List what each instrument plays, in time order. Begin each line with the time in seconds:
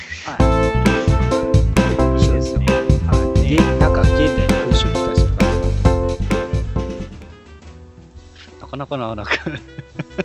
0.40 fingered electric bass A1, horn section A3 A4, reed electric piano C4 E4 A4 C5, kick, closed hi-hat
0.52 closed hi-hat
0.63 closed hi-hat
0.74 fingered electric bass B1
0.85 horn section G3 G4, reed electric piano C4 E4 A4 C5, clean electric guitar E4 A4 C5, finger snap, snare, closed hi-hat
1.08 fingered electric bass C2, horn section A3 A4, kick, closed hi-hat
1.20 fingered electric bass B1, snare
1.31 reed electric piano C4 E4 A4 C5, closed hi-hat
1.43 muted fingered electric bass stroke
1.54 fingered electric bass A1, kick, closed hi-hat
1.76 fingered electric bass B1, reed electric piano C4 E4 A4 C5, clean electric guitar E4 A4 C5, finger snap, snare, closed hi-hat
1.89 closed hi-hat
1.99 fingered electric bass C2, reed electric piano C4 E4 G4 C5, closed hi-hat
2.22 kick, closed hi-hat
2.45 closed hi-hat
2.56 fingered electric bass C2
2.67 reed electric piano C4 E4 G4 C5, clean electric guitar E4 G4 C5, finger snap, snare, closed hi-hat
2.89 fingered electric bass D2, kick, closed hi-hat
3.01 fingered electric bass E2
3.12 reed electric piano C4 E4 G4 C5, kick, closed hi-hat
3.25 muted fingered electric bass stroke
3.35 fingered electric bass D2, kick, closed hi-hat
3.58 fingered electric bass C2, reed electric piano C4 E4 G4 C5, clean electric guitar E4 G4 C5, finger snap, snare, closed hi-hat
3.81 fingered electric bass F1, reed electric piano C4 F4 A4 B4, kick, closed hi-hat
3.87 reed electric piano C5
4.03 horn section C4 C5, kick, closed hi-hat
4.26 closed hi-hat
4.37 fingered electric bass F1, snare
4.49 horn section B3 B4, reed electric piano C4 F4 A4 C5, clean electric guitar F4 A4 C5, finger snap, snare, closed hi-hat
4.71 fingered electric bass G1, horn section A3 A4, kick, closed hi-hat
4.84 fingered electric bass A1, snare
4.95 reed electric piano C4 F4 A4 C5, closed hi-hat
5.07 muted fingered electric bass stroke
5.17 fingered electric bass G1, kick, closed hi-hat
5.40 fingered electric bass F1, reed electric piano C4 F4 A4 C5, clean electric guitar F4 A4 C5, finger snap, snare, closed hi-hat
5.52 closed hi-hat
5.62 fingered electric bass G1, open hi-hat
5.85 fingered electric bass F1, reed electric piano C4 F4 A4 C5, kick, closed hi-hat
6.09 closed hi-hat
6.20 fingered electric bass G1, snare
6.30 reed electric piano C4 F4 A4 C5, clean electric guitar F4 A4 C5, finger snap, snare, closed hi-hat
6.53 fingered electric bass A1, kick, closed hi-hat
6.65 fingered electric bass G1
6.76 reed electric piano C4 F4 A4 C5, kick, snare
6.88 muted fingered electric bass stroke, snare
6.99 fingered electric bass F1, snare
7.11 snare
7.21 fingered electric bass G1, reed electric piano C4 F4 A4 C5, clean electric guitar F4 A4 C5, finger snap, snare
7.34 snare
7.44 fingered electric bass A1, snare
7.55 fingered electric bass B1, snare